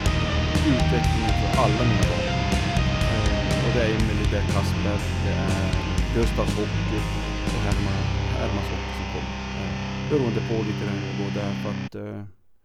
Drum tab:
CC |x-x-x-x-|x-x-x-x-|--------|-------x|
HH |--------|--------|o-o-o-o-|o-o-o-o-|
SD |--o---o-|--o---o-|--o---o-|--o---o-|
BD |o--ooo--|o--ooo--|oo-----o|oo-----o|

CC |--------|--------|
HH |--------|--------|
SD |--------|--------|
BD |--------|--------|